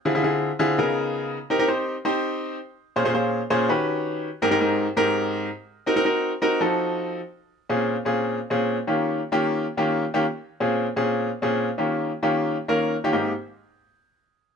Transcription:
X:1
M:4/4
L:1/16
Q:1/4=165
K:Ab
V:1 name="Upright piano"
[=D,C_F=FA] [D,C_F=FA] [D,C_F=FA]3 z [D,C_F=FA]2 [_D,_CEFAB]6 z2 | [CEGB] [CEGB] [CEGc]3 z [CEGc]6 z4 | [B,,DFAc] [B,,DFAc] [B,,DFAc]3 z [B,,DFAc]2 [E,D^FG=B]6 z2 | [A,,CEGB] [A,,CEGB] [A,,CEGB]3 z [A,,CEGB]6 z4 |
[CE_GB] [CEGB] [CEGB]3 z [CEGB]2 [F,CEG=A]6 z2 | z4 [B,,CDFA]3 z [B,,CDFA]4 z [B,,CDFA]3 | z [E,B,DFG]3 z2 [E,B,DFG]4 z [E,B,DFG]3 z [E,B,DFG] | z4 [B,,CDFA]3 z [B,,CDFA]4 z [B,,CDFA]3 |
z [E,B,DFG]3 z2 [E,B,DFG]4 z [E,B,DFB]3 z [E,B,DFG] | [A,,B,CEG]2 z12 z2 |]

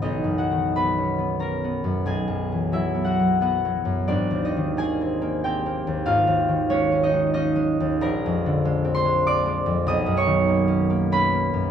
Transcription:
X:1
M:3/4
L:1/8
Q:1/4=93
K:B
V:1 name="Harp"
[Dcd] [Ff] [Bb]2 [Aa]2 | [Gg]2 [Ee] [Ff] [Ff]2 | [=D=d] [^D^d] [Gg]2 [=G=g]2 | [^E^e]2 [Cc] [Dd] [Dd]2 |
[K:A#phr] [Aa]3 [^B^b] [=d=d']2 | [dd'] [cc']3 [Bb]2 |]
V:2 name="Harp" clef=bass
(3[B,,,F,B,FB] F,, D, (3B, C B, (3C B, F,, | (3B,,, F,, E, (3F, B, F, (3B, F, F,, | (3G,,, D,, D, (3A, ^B, A, (3B, A, D,, | (3G,,, D,, D, (3G, C G, (3C G, D,, |
[K:A#phr] (3A,,, E,, =D, (3G, ^B, G, (3B, G, E,, | (3B,,, F,, D, (3A, C A, (3C A, F,, |]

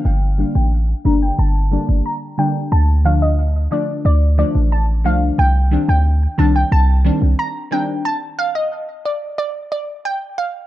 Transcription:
X:1
M:4/4
L:1/16
Q:1/4=90
K:Cdor
V:1 name="Synth pluck"
g z2 g z2 b g a3 z b z g z | a z f e2 z d2 d z d z a z f z | g z2 g z2 a g a3 z b z g z | a z f e2 z d2 d z d z g z f z |]
V:2 name="Synth pluck" clef=bass
z2 [D,G,B,D]2 z2 [D,G,B,D]2 z2 [D,G,B,D]2 z2 [D,G,B,D]2 | z2 [D,F,A,D]2 z2 [D,F,A,D]2 z2 [D,F,A,D]2 z2 [D,F,A,D]2 | z2 [E,G,CD]2 z2 [E,G,CD]2 z2 [E,G,CD]2 z2 [E,G,CD]2 | z16 |]
V:3 name="808-style bass" clef=bass
G,,,3 A,,,3 G,,,2 G,,,3 G,,, z4 | D,,6 z2 D,,3 A,,,3 C,,2 | C,,3 D,,3 C,,2 C,,3 C,, z4 | z16 |]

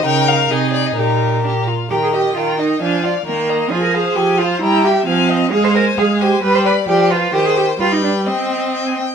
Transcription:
X:1
M:2/4
L:1/16
Q:1/4=132
K:Eb
V:1 name="Violin"
g2 f2 e2 d e | B6 z2 | b2 g2 b2 g2 | a2 f2 g2 b2 |
a2 f2 a2 f2 | b2 g2 a2 f2 | [K:Cm] f2 a2 f2 a2 | g2 =b2 g2 f2 |
g4 g4 | g4 g a g2 |]
V:2 name="Violin"
B4 A4 | G4 G2 F2 | g2 e2 g2 e2 | f2 d2 B2 e2 |
A2 c2 A2 c2 | g2 =e2 f2 _e2 | [K:Cm] A2 c2 A2 c2 | =B2 d2 d2 B2 |
c4 =B4 | e6 z2 |]
V:3 name="Cello"
_D,4 C,4 | B,,6 z2 | G A G2 F2 E2 | D2 F2 B,4 |
F B A2 G2 F2 | =E2 G2 C4 | [K:Cm] A c B2 A2 G2 | =B c B2 G2 F2 |
G A G2 F E D2 | C6 z2 |]
V:4 name="Viola" clef=bass
E4 E4 | E4 D2 z2 | E,4 E,4 | F,4 E,4 |
F,4 F,4 | G,4 F,4 | [K:Cm] A,4 A,4 | G,4 F,4 |
E,4 G,4 | C6 z2 |]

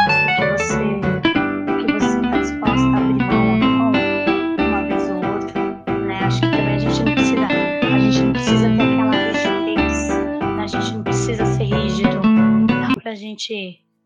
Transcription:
X:1
M:4/4
L:1/8
Q:"Swing" 1/4=185
K:G
V:1 name="Electric slide guitar"
a f d A2 z2 E | D3 D B, B, D2 | C3 B, A,2 C2 | D2 E2 D4 |
z6 z E | D3 D C C D2 | C3 B, A,2 C2 | D D E2 D4 |
z8 | z2 B, A,3 B, C |]
V:2 name="Hollow-body jazz guitar"
[D,F,A,DFB] z [D,F,A,DFB] z [D,F,A,DFB] z [D,F,A,DFB] z | [G,B,EG] z [G,B,EG] z [G,B,EG] z [G,B,EG] z | [C,E,G,CEA] z [C,E,G,CEA] z [C,E,G,CEA] z [C,E,G,CEA] z | [G,B,EG] z [G,B,EG] z [G,B,EG] z [G,B,EG] z |
[G,B,EG] z [G,B,EG] z [G,B,EG] z [G,B,EG] z | [C,E,G,CEA] z [C,E,G,CEA] z [C,E,G,CEA] z [C,E,G,CEA] z | [C,E,G,CEA] z [C,E,G,CEA] z [C,E,G,CEA] z [C,E,G,CEA] z | [G,B,EG] z [G,B,EG] z [G,B,EG] z [G,B,EG] z |
[G,B,EG] z [G,B,EG] z [G,B,EG] z [G,B,EG] z | [D,F,A,DFB] z [D,F,A,DFB] z [D,F,A,DFB] z [D,F,A,DFB] z |]
V:3 name="Upright bass" clef=bass
F,, z E,,2 D,,2 F,, z | G,,,4 D,,4 | C,,2 C,,2 B,,,2 A,,,2 | G,,,4 D,,4 |
G,,,4 A,,,2 B,,,2 | C,,4 G,,,4 | C,,4 B,,,2 A,,,2 | G,,,4 D,,4 |
G,,,2 A,,,2 B,,,2 C,,2 | D,,4 A,,,4 |]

